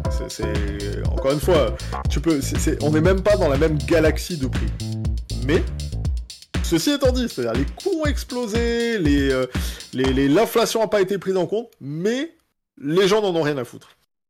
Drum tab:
HH |xxoxxxoxxxoxxxox|xxoxxxoxxxoxxxox|xxoxxxoxxxoxxxox|xxoxxxoxxxoxxxox|
CP |----------------|----------------|----------------|----------------|
SD |----o-------o---|----o-------o---|----o-------o---|----o-------o---|
BD |o---o---o---o---|o---o---o---o---|o---o---o---o---|o---o---o---o---|

HH |xxoxxxoxxxoxxxox|----------------|----------------|
CP |----------------|x---------------|----------------|
SD |----o-------o---|----------------|----------------|
BD |o---o---oo--o---|o---------------|----------------|